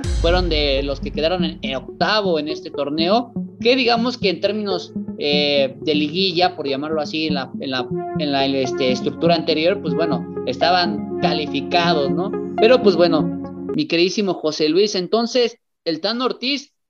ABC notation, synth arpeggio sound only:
X:1
M:4/4
L:1/16
Q:1/4=122
K:F#m
V:1 name="Synth arpeggio sound" clef=bass
F, z F, z F z A z G, G, z F, z A, z F | F, z F, z F z A z G, G, z F, z A, z F | F, z F, z F z A z G, G, z F, z A, z F | F, z F, z F z A z G, G, z F, z A, z F |
^E, z E, z G z ^e z G, G, z E, z C z G | ^E, z E, z G z ^e z G, G, z E, z C z G | ^E, z E, z G z ^e z G, G, z E, z C z G |]